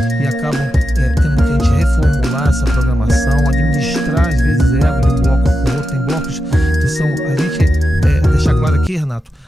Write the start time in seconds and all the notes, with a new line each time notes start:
Already playing: F3 A#3 C#4 A#4 C#5 F5
0.00 A#2, closed hi-hat
0.10 A#6, closed hi-hat
0.30 A#3 A#4 C#5, closed hi-hat
0.35 F5
0.40 A#3 A#4 C#5
0.45 F5
0.53 G#6, snare, clap, closed hi-hat
0.74 A#1 A#6, kick, closed hi-hat
0.81 closed hi-hat
0.89 closed hi-hat
0.96 G#6, closed hi-hat
1.06 C#2
1.17 A#1 F#6, kick, closed hi-hat
1.36 A#1 A#3 A#4 C#5 F6, kick, closed hi-hat
1.41 F5
1.60 F2 D#6, kick, closed hi-hat
1.68 A#3 A#4 C#5
1.73 F5
1.81 A#1 F6, closed hi-hat
2.00 A#1 A#3 A#4 C#5 F#6, kick, closed hi-hat
2.05 F5
2.13 closed hi-hat
2.24 F6, snare, clap, closed hi-hat
2.31 closed hi-hat
2.38 closed hi-hat
2.46 A#1, kick, closed hi-hat
2.53 closed hi-hat
2.60 closed hi-hat
2.67 F6, snare, clap, closed hi-hat
2.74 closed hi-hat
2.81 closed hi-hat
3.07 A#1 A#3 A#4 C#5 G#6, kick, closed hi-hat
3.12 F5
3.31 closed hi-hat
3.38 closed hi-hat
3.46 closed hi-hat
3.53 A#6, closed hi-hat
3.72 A#3 A#4 C#5, closed hi-hat
3.77 F5
3.82 A#3 A#4 C#5
3.87 F5
3.96 G#6, snare, clap, closed hi-hat
4.17 A#1 A#6, kick, closed hi-hat
4.24 closed hi-hat
4.31 closed hi-hat
4.38 G#6, closed hi-hat
4.49 A#2
4.59 A#1 F#6, kick, closed hi-hat
4.79 A#1 A#3 A#4 C#5 F6, kick, closed hi-hat
4.84 F5
5.03 A#1 D#6, kick, closed hi-hat
5.10 A#3 A#4, closed hi-hat
5.15 C#5 F5, closed hi-hat
5.24 A#1 F6, closed hi-hat
5.43 A#1 A#3 A#4 C#5 F#6, kick, open hi-hat
5.48 F5
5.67 F6, snare, clap, closed hi-hat
5.72 closed hi-hat
5.78 closed hi-hat
5.83 closed hi-hat
5.88 closed hi-hat
6.10 F6, snare, clap, closed hi-hat
6.17 closed hi-hat
6.24 closed hi-hat
6.50 D#2 D#3 A#3 D#4 F#4 G#6, kick, closed hi-hat
6.55 A#4
6.74 closed hi-hat
6.81 D#3, closed hi-hat
6.89 closed hi-hat
6.95 A#6, closed hi-hat
7.14 D#3 D#4 F#4, closed hi-hat
7.19 C#5
7.26 D#3 D#4 F#4
7.31 A#4
7.39 G#6, snare, clap, closed hi-hat
7.60 D#2 A#6, kick, closed hi-hat
7.67 closed hi-hat
7.74 closed hi-hat
7.81 G#6, closed hi-hat
7.92 F#2
8.03 D#2 F#6, kick, closed hi-hat
8.22 D#2 D#3 D#4 F#4 F6, kick, closed hi-hat
8.27 A#4
8.46 A#2 D#6, kick, closed hi-hat
8.54 D#3 D#4 F#4
8.59 A#4
8.67 D#2 F6, closed hi-hat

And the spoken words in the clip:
e acabam é, tendo que a gente reformular essa programação, administrar às vezes ego de um bloco com outro. Tem blocos que são. A gente, é, deixar claro aqui, Renato,